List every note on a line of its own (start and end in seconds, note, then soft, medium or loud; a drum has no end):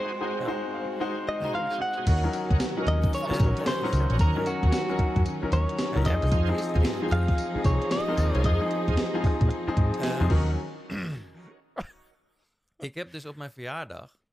0.00 0.21 G#3 medium
0.00 2.03 G#3 medium
0.00 2.03 C4 medium
0.00 0.12 D#4 loud
0.00 0.21 D#4 medium
0.00 0.12 F#4 medium
0.00 0.21 F#4 medium
0.00 2.03 F#4 medium
0.00 0.12 G#4 medium
0.00 0.13 C5 loud
0.00 0.22 C5 loud
0.00 1.77 C5 medium
0.21 0.44 G#3 medium
0.21 0.39 D#4 medium
0.21 0.44 D#4 medium
0.21 0.39 F#4 medium
0.21 0.45 F#4 medium
0.21 0.39 G#4 medium
0.21 0.39 C5 medium
0.21 0.45 C5 medium
0.47 0.94 G#3 medium
0.47 0.95 D#4 medium
0.47 0.95 F#4 medium
0.47 0.95 C5 loud
0.74 0.99 F5 medium
1.00 1.92 G#3 medium
1.00 1.18 D#4 medium
1.00 1.92 D#4 medium
1.00 1.19 F#4 medium
1.00 1.92 F#4 medium
1.00 1.19 G#4 medium
1.00 1.19 C5 medium
1.00 1.92 C5 loud
1.00 1.41 F#5 medium
1.29 1.53 D#5 loud
1.44 1.55 D#4 medium
1.44 1.55 F#4 medium
1.44 1.55 G#4 medium
1.44 1.55 C5 medium
1.44 1.53 A#5 medium
1.54 1.81 F5 loud
1.54 2.03 C6 medium
1.71 1.82 D#4 medium
1.71 1.82 F#4 medium
1.71 1.82 G#4 medium
1.71 1.82 C5 medium
1.82 2.88 F#5 loud
1.97 2.05 D#4 medium
1.97 2.06 F#4 medium
1.97 2.08 G#4 medium
1.97 2.08 C5 medium
2.07 2.26 D#2 loud
2.07 6.01 D#3 medium
2.07 4.17 C#4 medium
2.07 2.25 D#4 loud
2.07 2.25 F#4 medium
2.07 6.01 F#4 medium
2.07 2.25 A#4 medium
2.07 2.25 C#5 loud
2.07 kick loud
2.07 closed hi-hat loud
2.07 crash loud
2.07 tambourine medium
2.24 2.66 F#3 medium
2.24 2.66 C#4 medium
2.24 2.66 D#4 medium
2.24 2.66 A#4 medium
2.33 closed hi-hat medium
2.33 tambourine medium
2.50 2.58 C#2 medium
2.50 2.61 D#4 medium
2.50 2.61 F#4 medium
2.50 2.61 A#4 medium
2.50 2.61 C#5 medium
2.50 kick medium
2.50 closed hi-hat soft
2.60 snare loud
2.60 closed hi-hat medium
2.60 tambourine medium
2.77 3.19 F#3 medium
2.77 3.19 C#4 medium
2.77 2.88 D#4 medium
2.77 3.19 D#4 medium
2.77 2.88 F#4 medium
2.77 2.88 A#4 medium
2.77 3.19 A#4 medium
2.77 2.88 C#5 medium
2.87 3.06 D#2 medium
2.87 3.14 D#5 loud
2.87 closed hi-hat medium
3.04 kick loud
3.04 closed hi-hat medium
3.13 3.67 C#5 loud
3.13 closed hi-hat medium
3.13 tambourine medium
3.30 3.72 F#3 medium
3.30 3.72 C#4 medium
3.30 3.72 D#4 medium
3.30 3.72 A#4 medium
3.30 muted picked electric bass stroke soft
3.40 3.52 A#1 medium
3.40 kick medium
3.40 closed hi-hat medium
3.40 tambourine medium
3.57 closed hi-hat medium
3.66 4.16 C5 loud
3.66 snare loud
3.66 closed hi-hat medium
3.66 tambourine medium
3.83 4.25 F#3 medium
3.83 4.25 C#4 medium
3.83 3.94 D#4 medium
3.83 4.25 D#4 medium
3.83 3.94 F#4 medium
3.83 3.94 A#4 medium
3.83 4.26 A#4 medium
3.83 3.94 C#5 medium
3.93 4.06 C#2 medium
3.93 closed hi-hat medium
3.93 tambourine medium
4.10 4.17 A#1 medium
4.10 4.18 D#4 medium
4.10 4.18 F#4 medium
4.10 4.18 A#4 medium
4.10 4.19 C#5 medium
4.10 closed hi-hat medium
4.19 4.32 D#2 medium
4.19 6.03 C#4 medium
4.19 4.37 D#4 medium
4.19 4.37 F#4 medium
4.19 4.37 A#4 medium
4.19 4.47 A#4 loud
4.19 4.37 C#5 loud
4.19 kick loud
4.19 closed hi-hat loud
4.19 tambourine medium
4.36 4.78 F#3 medium
4.36 4.78 C#4 medium
4.36 4.78 D#4 medium
4.36 4.79 A#4 medium
4.46 4.72 F#4 medium
4.46 closed hi-hat medium
4.46 tambourine medium
4.63 4.70 D#2 medium
4.63 4.74 D#4 medium
4.63 4.74 F#4 medium
4.63 4.74 A#4 medium
4.63 4.74 C#5 medium
4.63 kick loud
4.63 closed hi-hat soft
4.72 5.22 F#4 medium
4.72 snare loud
4.72 closed hi-hat medium
4.72 tambourine loud
4.89 5.31 F#3 medium
4.89 5.31 C#4 medium
4.89 5.00 D#4 medium
4.89 5.31 D#4 medium
4.89 5.00 F#4 medium
4.89 5.00 A#4 medium
4.89 5.32 A#4 medium
4.89 5.00 C#5 medium
4.99 muted picked electric bass stroke soft
4.99 kick medium
4.99 closed hi-hat medium
5.16 5.23 F#2 medium
5.16 kick medium
5.16 closed hi-hat medium
5.26 closed hi-hat medium
5.26 tambourine medium
5.42 5.84 F#3 medium
5.42 5.84 C#4 medium
5.42 5.85 D#4 medium
5.42 5.85 A#4 medium
5.42 muted picked electric bass stroke medium
5.52 5.65 D#2 medium
5.52 6.02 C#5 medium
5.52 closed hi-hat medium
5.52 tambourine medium
5.69 closed hi-hat medium
5.79 snare loud
5.79 closed hi-hat medium
5.79 tambourine medium
5.95 6.03 C#2 medium
5.95 6.05 F#3 medium
5.95 6.05 C#4 medium
5.95 6.04 D#4 medium
5.95 6.06 A#4 medium
6.05 6.18 F2 loud
6.05 6.40 F3 medium
6.05 10.26 F3 medium
6.05 6.40 C4 medium
6.05 10.26 D#4 medium
6.05 6.40 D#4 medium
6.05 10.26 G#4 medium
6.05 6.41 G#4 medium
6.05 6.81 D#5 loud
6.05 kick loud
6.05 closed hi-hat medium
6.05 tambourine medium
6.22 6.30 C2 loud
6.22 closed hi-hat medium
6.31 6.51 F2 loud
6.31 6.49 D#4 loud
6.31 6.50 F4 medium
6.31 6.50 G#4 loud
6.31 6.50 C5 loud
6.31 kick loud
6.31 closed hi-hat loud
6.31 tambourine medium
6.48 6.90 F3 medium
6.48 6.91 C4 medium
6.48 6.91 D#4 medium
6.48 6.91 G#4 medium
6.58 closed hi-hat medium
6.58 tambourine medium
6.75 6.82 D#2 medium
6.75 6.86 D#4 medium
6.75 6.86 F4 medium
6.75 6.86 G#4 medium
6.75 6.86 C5 medium
6.75 kick medium
6.75 closed hi-hat soft
6.85 snare loud
6.85 closed hi-hat medium
6.85 tambourine medium
7.02 7.44 F3 medium
7.02 7.44 C4 medium
7.02 7.13 D#4 medium
7.02 7.44 D#4 medium
7.02 7.13 F4 medium
7.02 7.13 G#4 medium
7.02 7.44 G#4 medium
7.02 7.13 C5 medium
7.11 7.31 F2 medium
7.11 7.61 F5 loud
7.11 closed hi-hat medium
7.28 kick medium
7.28 closed hi-hat medium
7.38 closed hi-hat medium
7.38 tambourine medium
7.55 7.97 F3 medium
7.55 7.97 C4 medium
7.55 7.97 D#4 medium
7.55 7.97 G#4 medium
7.55 muted picked electric bass stroke soft
7.64 7.77 C2 medium
7.64 7.92 C#5 medium
7.64 kick medium
7.64 closed hi-hat medium
7.64 tambourine medium
7.82 closed hi-hat medium
7.91 8.44 D#5 loud
7.91 snare loud
7.91 closed hi-hat medium
7.91 tambourine medium
8.08 8.50 F3 medium
8.08 8.50 C4 medium
8.08 8.19 D#4 medium
8.08 8.50 D#4 medium
8.08 8.19 F4 medium
8.08 8.19 G#4 medium
8.08 8.50 A#4 medium
8.08 8.19 C5 medium
8.17 8.30 D#2 medium
8.17 closed hi-hat medium
8.17 tambourine medium
8.35 8.42 C2 medium
8.35 8.43 D#4 medium
8.35 8.43 F4 medium
8.35 8.43 G#4 medium
8.35 8.43 C5 medium
8.35 closed hi-hat medium
8.44 8.57 F2 loud
8.44 8.62 D#4 medium
8.44 8.62 F4 medium
8.44 8.62 G#4 medium
8.44 8.62 C5 loud
8.44 10.00 D#5 medium
8.44 kick loud
8.44 closed hi-hat medium
8.61 9.03 F3 medium
8.61 9.03 C4 medium
8.61 9.03 D#4 medium
8.61 9.03 G#4 medium
8.71 closed hi-hat medium
8.88 8.95 F2 medium
8.88 8.99 D#4 medium
8.88 8.99 F4 medium
8.88 8.99 G#4 medium
8.88 8.99 C5 medium
8.88 kick medium
8.88 closed hi-hat soft
8.97 snare loud
8.97 closed hi-hat medium
9.14 9.56 F3 medium
9.14 9.56 C4 medium
9.14 9.25 D#4 medium
9.14 9.56 D#4 medium
9.14 9.25 F4 medium
9.14 9.25 G#4 medium
9.14 9.56 G#4 loud
9.14 9.25 C5 medium
9.24 muted picked electric bass stroke soft
9.24 kick medium
9.24 open hi-hat medium
9.41 9.48 A#2 medium
9.41 kick loud
9.41 closed hi-hat medium
9.51 closed hi-hat medium
9.67 10.09 F3 medium
9.67 10.09 C4 medium
9.67 10.09 D#4 medium
9.67 10.10 G#4 loud
9.67 muted picked electric bass stroke medium
9.77 9.90 G#2 medium
9.77 10.02 D#5 medium
9.77 kick medium
9.77 closed hi-hat medium
9.94 closed hi-hat medium
10.03 10.28 G#5 medium
10.03 snare loud
10.03 closed hi-hat medium
10.20 10.28 F2 medium
10.20 10.30 F3 loud
10.20 10.30 C4 medium
10.20 10.28 D#4 medium
10.20 10.30 G#4 loud
10.30 10.55 D#2 loud
10.30 10.55 D#3 medium
10.30 10.55 F#3 medium
10.30 10.54 C#4 medium
10.30 10.55 C#4 medium
10.30 10.51 D#4 medium
10.30 10.55 D#4 medium
10.30 10.55 F#4 medium
10.30 10.51 F#4 medium
10.30 10.55 A#4 medium
10.30 10.51 A#4 medium
10.30 10.52 C#5 medium
10.30 kick loud
10.30 crash medium